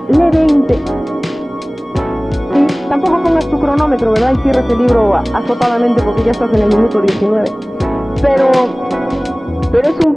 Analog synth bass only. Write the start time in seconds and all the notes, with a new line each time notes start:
0.14 A#1
0.34 A#1
0.51 F#1
0.70 F#1
1.97 A1
3.07 G#1
3.27 G#1
3.78 E1
4.00 E1
4.17 C2
4.89 B1
5.99 A#1
6.18 A#1
6.35 F#1
6.55 F#1
7.81 A1
8.92 F#1
9.12 F#1
9.29 E2
9.48 E2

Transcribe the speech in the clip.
lee 20. ¿Sí? Tampoco pongas tu cronómetro, ¿verdad? Y cierres el libro azotadamente porque ya estás en el minuto 19. Pero, pero es un